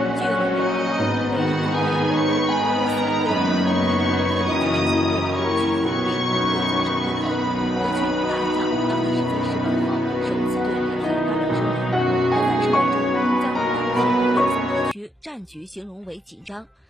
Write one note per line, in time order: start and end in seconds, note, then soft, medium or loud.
0.00 0.85 A#1 medium
0.00 0.94 A#1 medium
0.00 0.84 A#2 medium
0.00 1.01 A#2 soft
0.00 0.17 F#3 medium
0.00 0.84 F#3 soft
0.00 0.18 C#4 soft
0.00 0.83 C#4 soft
0.00 0.84 C#4 soft
0.00 0.98 C#4 medium
0.00 1.01 C#4 medium
0.00 0.16 F#4 medium
0.00 0.18 F#4 medium
0.00 0.59 C#5 medium
0.00 0.17 F#5 medium
0.00 0.69 F#6 soft
0.19 0.97 F#3 medium
0.19 0.96 C#4 medium
0.19 0.97 C#4 medium
0.19 0.97 F#4 medium
0.19 0.83 F#5 medium
0.59 1.37 D#4 medium
0.59 0.98 C#5 medium
0.59 1.32 D#5 medium
0.98 1.98 G#1 medium
0.98 1.97 G#2 medium
0.98 3.24 G#2 medium
0.98 2.12 B3 medium
0.98 3.25 B3 medium
0.98 3.25 D#4 medium
0.98 3.23 B5 medium
1.36 1.96 D#3 medium
1.36 2.47 D#3 medium
1.36 2.47 B3 medium
1.36 2.47 D#4 medium
1.36 1.73 F#4 medium
1.36 2.47 G#4 medium
1.36 1.73 F#5 medium
1.73 2.33 D#4 medium
1.73 2.10 G#4 medium
1.73 2.11 G#5 medium
2.09 3.14 G#1 medium
2.09 3.14 G#2 medium
2.09 4.49 D#4 medium
2.09 2.73 B4 medium
2.09 2.47 C#5 medium
2.13 2.50 C#6 loud
2.48 3.26 D#3 medium
2.48 3.26 B3 medium
2.48 3.26 D#4 medium
2.48 3.26 G#4 medium
2.48 2.88 B4 medium
2.48 3.12 G#5 medium
2.48 2.88 B5 medium
2.86 3.27 A#4 medium
2.86 3.27 D#5 medium
2.86 3.28 A#5 medium
3.26 4.35 F#1 medium
3.26 4.35 F#2 medium
3.26 4.46 F#2 medium
3.26 3.67 D#3 medium
3.26 3.67 B3 medium
3.26 4.47 B3 medium
3.26 4.51 D#4 medium
3.26 4.48 D#4 medium
3.26 3.67 F#4 medium
3.26 3.64 B4 medium
3.26 3.67 B4 medium
3.26 4.47 B5 medium
3.26 3.68 B5 medium
3.63 4.48 C#5 medium
3.68 4.48 D#3 medium
3.68 4.48 B3 medium
3.68 4.34 D#4 medium
3.68 4.48 F#4 medium
3.68 4.48 B4 medium
3.68 4.48 C#6 medium
4.10 4.46 B4 medium
4.47 5.67 F#1 medium
4.47 5.67 F#2 medium
4.47 5.80 F#2 medium
4.47 4.91 E3 medium
4.47 5.83 A#3 medium
4.47 4.90 C#4 medium
4.47 5.83 E4 medium
4.47 5.84 E4 medium
4.47 5.49 F#4 medium
4.47 4.90 G4 soft
4.47 4.90 A#4 soft
4.47 5.37 D#5 medium
4.47 5.83 A#5 medium
4.47 5.37 D#6 medium
4.91 5.82 E3 medium
4.91 5.82 C#4 soft
4.91 5.65 E4 medium
4.91 5.81 G4 medium
4.91 5.82 A#4 medium
5.35 5.80 G4 soft
5.35 5.81 A#4 soft
5.35 5.81 C#5 medium
5.35 5.82 C#6 medium
5.82 8.68 B1 medium
5.82 7.12 B1 medium
5.82 7.11 B2 medium
5.82 6.30 D#3 soft
5.82 6.29 B3 soft
5.82 7.26 B3 medium
5.82 7.26 D#4 medium
5.82 6.30 F#4 soft
5.82 7.15 F#4 medium
5.82 6.30 B4 soft
5.82 6.92 C#5 medium
5.82 7.26 B5 medium
5.82 7.25 C#6 medium
5.86 7.10 D#4 medium
6.31 7.10 F#2 soft
6.31 7.72 D#3 soft
6.31 7.72 B3 soft
6.31 7.73 F#4 soft
6.31 7.73 B4 soft
6.80 7.57 D#4 soft
7.27 8.55 B1 medium
7.27 8.55 B2 medium
7.27 10.89 B3 medium
7.27 7.78 B3 medium
7.27 10.89 D#4 medium
7.27 11.10 D#4 medium
7.27 10.07 B4 medium
7.27 8.04 B4 soft
7.27 10.11 B5 medium
7.27 10.76 B5 soft
7.75 9.17 D#3 soft
7.75 9.16 B3 soft
7.75 8.25 C#4 medium
7.75 9.17 F#4 soft
7.75 9.17 B4 soft
7.75 8.53 F#5 soft
8.23 8.74 F#4 medium
8.23 9.01 D#5 soft
8.71 11.45 B1 soft
8.71 9.95 B1 medium
8.71 9.95 B2 medium
8.71 9.22 E4 medium
9.19 9.93 F#2 soft
9.19 10.54 D#3 soft
9.19 10.54 B3 soft
9.19 9.64 D#4 medium
9.19 10.54 F#4 soft
9.19 10.54 B4 soft
9.65 10.39 D#4 soft
9.65 10.09 E4 medium
10.10 11.35 B1 medium
10.10 11.34 B2 medium
10.10 11.06 F#4 medium
10.10 10.85 B4 soft
10.57 11.48 D#3 soft
10.57 11.48 B3 soft
10.57 11.04 F#4 soft
10.57 11.04 B4 soft
10.57 11.32 F#5 soft
11.04 11.88 D#3 medium
11.04 11.87 D#4 medium
11.04 11.88 D#4 soft
11.04 11.88 D#4 medium
11.04 11.96 D#4 medium
11.04 11.50 E4 medium
11.04 11.88 B4 soft
11.04 11.87 D#5 medium
11.49 13.91 B1 medium
11.49 14.91 B1 medium
11.49 14.91 B2 medium
11.49 14.91 F#3 medium
11.49 14.91 B3 medium
11.49 14.91 D#4 medium
11.92 12.58 F#2 medium
11.92 12.33 F#3 medium
11.92 12.33 F#4 medium
11.92 12.30 F#4 medium
11.92 12.37 F#4 medium
11.92 12.30 F#5 medium
12.32 12.73 G#3 medium
12.32 12.99 D#4 medium
12.32 12.71 G#4 medium
12.32 12.74 G#4 medium
12.32 12.75 G#4 medium
12.32 12.70 G#5 medium
12.73 13.15 C#4 loud
12.73 13.15 B4 medium
12.73 13.14 C#5 medium
12.73 13.18 C#5 medium
12.73 13.15 C#5 loud
12.73 13.12 C#5 medium
12.73 13.12 F#5 medium
12.73 13.12 C#6 loud
13.14 13.55 B4 medium
13.14 13.56 B4 medium
13.14 13.53 B4 medium
13.14 13.56 B4 medium
13.14 13.79 F#5 medium
13.14 13.52 B5 medium
13.18 13.57 B3 medium
13.54 13.96 A#3 medium
13.54 13.95 A#4 medium
13.54 13.93 A#4 medium
13.54 14.20 D#5 medium
13.54 13.93 A#5 loud
13.59 13.99 A#4 medium
13.96 14.91 B1 medium
13.96 14.36 B3 medium
13.96 14.35 B4 loud
13.96 14.36 B4 medium
13.96 14.34 B4 medium
13.96 14.39 B4 medium
13.96 14.91 D#5 medium
13.96 14.34 F#5 medium
13.96 14.33 B5 medium
14.36 14.91 F#2 medium
14.36 14.91 C#4 medium
14.36 14.91 C#5 medium
14.36 14.91 C#5 loud
14.36 14.91 C#5 medium
14.36 14.91 C#6 loud
14.78 14.91 D#4 medium